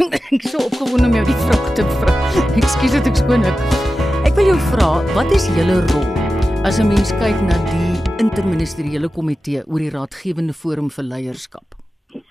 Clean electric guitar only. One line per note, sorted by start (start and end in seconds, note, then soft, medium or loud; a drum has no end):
0.98 muted clean electric guitar stroke soft
1.13 1.25 E4 medium
1.13 1.25 B4 medium
1.13 1.26 C#5 medium
1.26 1.41 E4 medium
1.26 1.40 B4 medium
1.26 1.39 C#5 medium
1.41 muted clean electric guitar stroke soft
1.54 muted clean electric guitar stroke soft
1.68 muted clean electric guitar stroke soft
1.81 1.95 E4 medium
1.81 1.95 B4 medium
1.81 1.94 C#5 medium
1.95 2.08 E4 medium
1.95 2.08 B4 medium
1.95 2.08 C#5 medium
2.09 muted clean electric guitar stroke medium
2.22 2.34 E4 soft
2.22 2.35 B4 medium
2.22 2.35 C#5 medium
2.35 2.55 E4 medium
2.35 2.48 B4 medium
2.35 2.48 C#5 medium
2.49 muted clean electric guitar stroke medium
2.77 muted clean electric guitar stroke soft
2.90 3.03 E4 medium
2.90 3.03 B4 medium
2.90 3.03 C#5 medium
3.04 3.17 E4 medium
3.04 3.17 B4 soft
3.04 3.17 C#5 medium
3.18 muted clean electric guitar stroke soft
3.31 3.44 E4 medium
3.31 3.44 B4 medium
3.31 3.45 C#5 medium
3.45 3.60 E4 medium
3.45 3.57 B4 medium
3.45 3.56 C#5 medium
3.58 muted clean electric guitar stroke soft
3.72 muted clean electric guitar stroke soft
3.86 muted clean electric guitar stroke medium
3.99 4.12 E4 medium
3.99 4.12 B4 medium
3.99 4.11 C#5 loud
4.12 4.25 E4 medium
4.12 4.26 B4 medium
4.12 4.26 C#5 medium
4.26 muted clean electric guitar stroke soft
4.40 4.52 E4 medium
4.40 4.53 B4 medium
4.40 4.53 C#5 medium
4.67 muted clean electric guitar stroke soft
4.81 muted clean electric guitar stroke soft
4.94 muted clean electric guitar stroke soft
5.08 5.22 E4 medium
5.08 5.21 B4 medium
5.08 5.20 C#5 medium
5.22 5.34 E4 medium
5.22 5.35 B4 medium
5.22 5.36 C#5 medium
5.35 muted clean electric guitar stroke soft
5.48 5.61 A3 medium
5.48 5.61 E4 medium
5.48 5.62 G#4 medium
5.62 5.77 A3 medium
5.62 5.75 E4 medium
5.62 5.74 G#4 medium
5.75 muted clean electric guitar stroke soft
5.89 muted clean electric guitar stroke soft
6.03 muted clean electric guitar stroke soft
6.16 6.30 A3 medium
6.16 6.29 E4 medium
6.16 6.29 G#4 loud
6.30 6.42 A3 medium
6.30 6.42 E4 medium
6.30 6.42 G#4 medium
6.43 muted clean electric guitar stroke soft
6.57 muted clean electric guitar stroke medium
6.84 muted clean electric guitar stroke soft
6.97 muted clean electric guitar stroke soft
7.11 muted clean electric guitar stroke soft
7.24 7.38 A3 medium
7.24 7.37 E4 medium
7.24 7.36 G#4 loud
7.38 7.50 A3 medium
7.38 7.51 E4 soft
7.38 7.51 G#4 medium
7.65 7.77 A3 medium
7.65 7.78 E4 medium
7.65 7.79 G#4 medium
7.79 7.94 A3 soft
7.79 7.92 E4 medium
7.79 7.91 G#4 medium
7.92 muted clean electric guitar stroke soft
8.06 muted clean electric guitar stroke soft
8.19 muted clean electric guitar stroke soft
8.32 8.47 A3 medium
8.32 8.46 E4 medium
8.32 8.46 G#4 medium
8.47 8.59 A3 medium
8.47 8.59 E4 medium
8.47 8.59 G#4 medium
8.73 muted clean electric guitar stroke soft
9.01 muted clean electric guitar stroke medium
9.28 muted clean electric guitar stroke soft
9.41 9.61 A3 loud
9.41 9.55 E4 medium
9.41 9.54 G#4 medium
9.55 muted clean electric guitar stroke soft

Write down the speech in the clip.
ek is so opgewonde om jou die vraag te vra. Ekskuus dat ek skoon ek. Ek wil jou vra, wat is julle rol as 'n mens kyk na die interministeriële komitee oor die raadgewende forum vir leierskap?